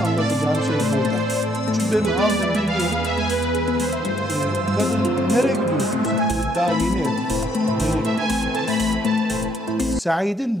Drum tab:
HH |xxoxxxoxxxoxxxox|xxoxxxoxxxoxxxox|xxoxxxoxxxoxxxox|xxoxxxoxxxoxxxox|

HH |xxoxxooxxxoxxxox|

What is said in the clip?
anlatacağım şey burada. Cübbemi aldım, gidiyorum. Ee, kadın, nereye gidiyorsun sen diyor. Daha yeni evlendik diyor. Nereye gidiyorsun diyor. Said'in